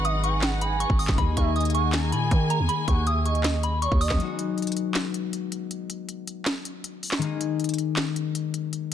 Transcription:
Already playing: G#1 F#3 G#3 B3 D#4 F#4 G#4 B4 F#5
0.04 D#5 D#6, closed hi-hat
0.24 G#5 C#6, closed hi-hat
0.42 F#5, snare, clap, closed hi-hat
0.61 G#5 B5, closed hi-hat
0.80 C#6, closed hi-hat
0.90 G#1, kick
0.99 D#6, open hi-hat
1.08 G#1, kick, snare, clap
1.14 D#2 D#3 G#3 A#3 G#4 G#5 B5, kick, closed hi-hat
1.20 D#4 G#4
1.37 D#2 E5 C#6, kick, closed hi-hat
1.56 D#5 D#6, closed hi-hat
1.60 closed hi-hat
1.65 closed hi-hat
1.70 closed hi-hat
1.74 F#5 C#6, closed hi-hat
1.93 A#5, snare, clap, closed hi-hat
2.12 A#2 G#5 B5, closed hi-hat
2.31 D#3, kick, closed hi-hat
2.50 A#5, closed hi-hat
2.60 E2
2.69 B5, closed hi-hat
2.88 D#2 F#5 C#6, kick, closed hi-hat
3.07 E5 D#6, closed hi-hat
3.25 D#5 C#6, closed hi-hat
3.35 closed hi-hat
3.44 snare, clap, closed hi-hat
3.63 B5, closed hi-hat
3.82 C#5 C#6, closed hi-hat
3.92 D#2, kick
4.01 D#5 D#6, open hi-hat
4.10 D#2, kick, cross-stick, snare, clap
4.16 F#3 G#3 B3, closed hi-hat
4.22 D#4 F#4
4.39 closed hi-hat
4.58 closed hi-hat
4.62 closed hi-hat
4.67 closed hi-hat
4.72 closed hi-hat
4.77 closed hi-hat
4.95 snare, clap, closed hi-hat
5.14 closed hi-hat
5.33 closed hi-hat
5.52 closed hi-hat
5.71 closed hi-hat
5.90 closed hi-hat
6.09 closed hi-hat
6.27 closed hi-hat
6.46 snare, clap, closed hi-hat
6.65 closed hi-hat
6.84 closed hi-hat
7.03 open hi-hat
7.11 snare, clap
7.18 D#3 G#3 A#3, closed hi-hat
7.24 D#4 G#4
7.41 closed hi-hat
7.60 closed hi-hat
7.64 closed hi-hat
7.69 closed hi-hat
7.74 closed hi-hat
7.78 closed hi-hat
7.96 snare, clap, closed hi-hat
8.16 closed hi-hat
8.35 closed hi-hat
8.54 closed hi-hat
8.73 closed hi-hat

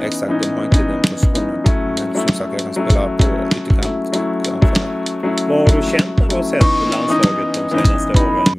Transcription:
Already playing: E3 B3 C#4 D#4
0.12 closed hi-hat
0.28 E3 B3 C#4 D#4
0.43 closed hi-hat
0.71 E3 B3 C#4 D#4, kick, closed hi-hat
1.04 snare, closed hi-hat
1.23 kick
1.33 E3 B3 C#4 D#4, closed hi-hat
1.64 F#3 A3 C#4 E4, kick, closed hi-hat
1.97 closed hi-hat
2.14 F#3 A3 C#4 E4
2.28 snare, closed hi-hat
2.59 closed hi-hat
2.76 F#3 A3 C#4 E4
2.90 kick, closed hi-hat
3.19 F#3 A3 C#4 E4, kick, closed hi-hat
3.51 snare, closed hi-hat
3.70 kick
3.81 F#3 A3 C#4 E4, snare, closed hi-hat
4.12 F#3 A3 C#4 E4, closed hi-hat
4.44 closed hi-hat
4.62 F#3 A3 C#4 E4, kick
4.75 snare, closed hi-hat
5.06 closed hi-hat
5.23 F#3 A3 C#4 E4
5.38 closed hi-hat
5.66 F#3 A3 C#4 E4, kick, closed hi-hat
5.88 snare
5.99 snare, closed hi-hat
6.18 kick
6.28 F#3 A3 C#4 E4, closed hi-hat
6.60 E3 B3 C#4 D#4 C#6, kick, closed hi-hat, crash
6.92 closed hi-hat
7.08 E3 B3 C#4 D#4 D#6
7.23 snare, closed hi-hat
7.54 closed hi-hat
7.71 E3 B3 C#4 D#4
7.85 kick, closed hi-hat
8.14 E3 B3 C#4 D#4 B5, kick, closed hi-hat
8.46 snare, closed hi-hat

